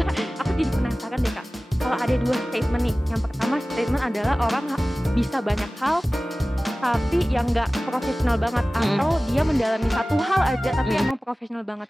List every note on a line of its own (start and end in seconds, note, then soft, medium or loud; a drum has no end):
0.00 0.13 D2 medium
0.00 0.74 D#3 medium
0.00 0.45 F3 medium
0.00 0.45 C4 medium
0.00 0.46 D4 medium
0.00 0.46 A4 loud
0.00 0.15 G5 medium
0.00 0.75 A5 medium
0.09 closed hi-hat soft
0.17 0.44 F5 medium
0.17 snare loud
0.17 clap medium
0.17 closed hi-hat medium
0.36 closed hi-hat medium
0.45 0.60 F2 medium
0.45 0.70 F3 medium
0.45 0.70 C4 medium
0.45 0.70 D4 medium
0.45 0.70 A4 loud
0.45 0.71 F5 medium
0.45 kick medium
0.45 closed hi-hat medium
0.63 0.71 A#1 loud
0.63 closed hi-hat medium
0.72 0.95 C2 loud
0.72 1.69 F3 medium
0.72 1.70 D4 medium
0.72 1.70 D#4 medium
0.72 1.70 A#4 medium
0.72 kick loud
0.72 closed hi-hat medium
0.72 shaker medium
0.91 closed hi-hat medium
0.91 shaker soft
1.00 closed hi-hat medium
1.00 shaker medium
1.18 1.25 A#1 medium
1.18 kick medium
1.18 closed hi-hat soft
1.18 shaker soft
1.26 snare loud
1.26 clap loud
1.26 closed hi-hat medium
1.26 shaker medium
1.44 closed hi-hat soft
1.44 shaker medium
1.54 1.61 A#1 soft
1.54 snare medium
1.54 closed hi-hat medium
1.54 shaker soft
1.72 1.79 A#1 medium
1.72 kick medium
1.72 closed hi-hat medium
1.72 shaker soft
1.80 2.05 F3 loud
1.80 2.05 D4 loud
1.80 2.05 D#4 medium
1.80 2.05 A#4 loud
1.80 closed hi-hat medium
1.80 shaker medium
1.98 closed hi-hat medium
1.98 shaker soft
2.07 2.30 C2 medium
2.07 2.32 F3 medium
2.07 2.32 D4 medium
2.07 2.32 D#4 medium
2.07 2.33 A#4 medium
2.07 kick medium
2.07 closed hi-hat medium
2.07 shaker soft
2.25 closed hi-hat medium
2.25 shaker medium
2.34 2.60 F3 medium
2.34 2.60 D4 medium
2.34 2.62 D#4 medium
2.34 2.62 A#4 loud
2.34 snare loud
2.34 clap medium
2.34 closed hi-hat medium
2.34 shaker medium
2.52 closed hi-hat medium
2.52 shaker soft
2.61 2.76 D2 medium
2.61 3.35 F3 medium
2.61 3.35 C4 medium
2.61 3.35 D4 medium
2.61 3.35 A4 medium
2.61 kick loud
2.61 closed hi-hat medium
2.61 shaker soft
2.79 2.87 C2 medium
2.79 closed hi-hat medium
2.79 shaker medium
2.89 3.11 D2 loud
2.89 kick loud
2.89 closed hi-hat medium
2.89 shaker medium
3.06 closed hi-hat medium
3.06 shaker soft
3.16 kick medium
3.16 closed hi-hat medium
3.16 shaker soft
3.34 3.41 C2 loud
3.34 closed hi-hat soft
3.34 shaker soft
3.42 3.67 F3 medium
3.42 3.67 C4 medium
3.42 3.67 D4 medium
3.42 3.68 A4 loud
3.42 snare loud
3.42 clap loud
3.42 closed hi-hat medium
3.42 shaker medium
3.61 closed hi-hat soft
3.61 shaker medium
3.69 3.77 C2 soft
3.69 4.18 F3 medium
3.69 4.19 C4 medium
3.69 4.19 D4 medium
3.69 4.19 A4 loud
3.69 open hi-hat medium
3.69 shaker soft
3.88 3.95 C2 medium
3.88 kick medium
3.88 closed hi-hat medium
3.88 shaker soft
3.97 closed hi-hat medium
3.97 shaker medium
4.15 closed hi-hat medium
4.15 shaker soft
4.23 4.46 D2 medium
4.23 4.73 F3 medium
4.23 4.73 C4 medium
4.23 4.73 D4 medium
4.23 4.73 A4 medium
4.23 kick medium
4.23 closed hi-hat medium
4.23 shaker soft
4.41 closed hi-hat medium
4.41 shaker medium
4.50 snare loud
4.50 clap medium
4.50 closed hi-hat medium
4.50 shaker medium
4.68 closed hi-hat soft
4.68 shaker medium
4.77 4.92 F2 medium
4.77 5.02 F3 medium
4.77 5.03 C4 medium
4.77 5.03 D4 medium
4.77 5.03 A4 loud
4.77 kick medium
4.77 open hi-hat medium
4.77 shaker soft
4.96 5.04 A#1 medium
4.96 closed hi-hat medium
4.96 shaker medium
5.05 5.27 C2 loud
5.05 6.02 F3 medium
5.05 6.02 D4 medium
5.05 6.02 D#4 medium
5.05 6.03 A#4 medium
5.05 kick loud
5.05 closed hi-hat medium
5.05 shaker medium
5.23 closed hi-hat medium
5.23 shaker soft
5.32 closed hi-hat medium
5.32 shaker soft
5.50 5.58 A#1 medium
5.50 kick medium
5.50 closed hi-hat soft
5.50 shaker soft
5.58 snare loud
5.58 clap medium
5.58 closed hi-hat medium
5.58 shaker medium
5.77 closed hi-hat soft
5.77 shaker medium
5.86 5.93 A#1 soft
5.86 snare medium
5.86 open hi-hat medium
5.86 shaker soft
6.04 6.12 A#1 medium
6.04 kick medium
6.04 closed hi-hat medium
6.04 shaker soft
6.12 6.37 F3 loud
6.12 6.37 D4 loud
6.12 6.38 D#4 medium
6.12 6.38 A#4 loud
6.12 closed hi-hat medium
6.12 shaker medium
6.31 closed hi-hat medium
6.31 shaker medium
6.40 6.62 C2 medium
6.40 kick medium
6.40 closed hi-hat medium
6.40 shaker soft
6.58 6.67 D5 medium
6.58 6.67 G5 medium
6.58 closed hi-hat medium
6.58 shaker soft
6.66 6.84 F5 medium
6.66 6.84 A#5 medium
6.66 snare loud
6.66 clap medium
6.66 closed hi-hat medium
6.66 shaker medium
6.84 7.11 D5 medium
6.84 7.11 G5 medium
6.84 closed hi-hat medium
6.84 shaker medium
6.93 7.08 D2 loud
6.93 7.67 F3 medium
6.93 7.68 C4 medium
6.93 7.68 D4 medium
6.93 7.68 A4 loud
6.93 kick medium
6.93 open hi-hat medium
6.93 shaker soft
7.12 7.20 C2 medium
7.12 closed hi-hat medium
7.12 shaker medium
7.21 7.43 D2 loud
7.21 kick loud
7.21 closed hi-hat medium
7.21 shaker medium
7.39 closed hi-hat medium
7.39 shaker soft
7.48 kick medium
7.48 closed hi-hat medium
7.48 shaker soft
7.66 7.74 C2 medium
7.66 closed hi-hat medium
7.66 shaker soft
7.74 8.00 F3 medium
7.74 8.00 C4 medium
7.74 8.00 D4 medium
7.74 8.00 A4 loud
7.74 snare loud
7.74 clap loud
7.74 closed hi-hat medium
7.74 shaker medium
7.93 closed hi-hat soft
7.93 shaker medium
8.01 8.10 C2 soft
8.01 8.51 F3 loud
8.01 8.51 C4 medium
8.01 8.51 D4 medium
8.01 8.52 A4 loud
8.01 open hi-hat medium
8.01 shaker soft
8.20 8.28 C2 medium
8.20 kick medium
8.20 closed hi-hat medium
8.20 shaker soft
8.29 8.44 D2 loud
8.29 closed hi-hat medium
8.29 shaker medium
8.47 closed hi-hat medium
8.47 shaker medium
8.55 8.71 F2 medium
8.55 9.05 F3 medium
8.55 9.05 C4 medium
8.55 9.05 D4 medium
8.55 8.83 C5 medium
8.55 kick medium
8.55 closed hi-hat medium
8.55 shaker soft
8.74 8.82 D2 medium
8.74 closed hi-hat medium
8.74 shaker medium
8.83 8.98 D3 medium
8.83 9.00 D5 medium
8.83 9.08 G5 medium
8.83 9.00 A5 medium
8.83 snare loud
8.83 clap medium
8.83 closed hi-hat medium
8.83 shaker medium
9.01 9.09 D2 medium
9.01 9.10 C5 medium
9.01 9.09 F5 medium
9.01 closed hi-hat soft
9.01 shaker medium
9.10 9.27 A4 medium
9.10 9.27 D5 medium
9.10 9.35 F5 medium
9.10 kick medium
9.10 open hi-hat medium
9.10 shaker soft
9.28 9.36 F1 medium
9.28 9.54 G4 medium
9.28 9.54 C5 medium
9.28 closed hi-hat medium
9.28 shaker medium
9.37 9.59 G1 loud
9.37 9.75 G3 medium
9.37 9.75 A#3 medium
9.37 9.75 F4 medium
9.37 9.75 A4 medium
9.37 kick loud
9.37 closed hi-hat medium
9.37 crash loud
9.37 shaker medium
9.55 closed hi-hat medium
9.55 shaker soft
9.65 closed hi-hat medium
9.81 9.90 G1 medium
9.81 10.45 G3 medium
9.81 10.46 A#3 medium
9.81 10.46 F4 medium
9.81 10.46 A4 medium
9.81 kick medium
9.81 closed hi-hat soft
9.81 shaker soft
9.91 9.99 G2 soft
9.91 10.17 F5 loud
9.91 snare loud
9.91 clap medium
9.91 closed hi-hat medium
9.91 shaker medium
10.09 10.17 G2 loud
10.09 closed hi-hat soft
10.09 shaker medium
10.19 10.59 G5 loud
10.19 snare medium
10.19 open hi-hat medium
10.36 10.48 D2 medium
10.36 kick medium
10.36 closed hi-hat medium
10.36 shaker soft
10.45 10.68 C2 loud
10.45 closed hi-hat medium
10.45 shaker medium
10.59 10.96 G3 medium
10.59 10.75 F5 loud
10.63 10.96 C4 medium
10.63 10.96 D#4 medium
10.63 10.96 A#4 medium
10.63 closed hi-hat medium
10.63 shaker soft
10.73 10.95 C2 medium
10.73 11.11 A#5 loud
10.73 kick medium
10.73 closed hi-hat medium
10.90 closed hi-hat medium
10.90 shaker medium
10.99 11.11 A#1 medium
10.99 11.11 G3 medium
10.99 11.11 C4 medium
10.99 11.11 D#4 medium
10.99 11.09 A4 medium
10.99 snare loud
10.99 clap medium
10.99 closed hi-hat medium
10.99 shaker medium
11.07 11.11 A#4 medium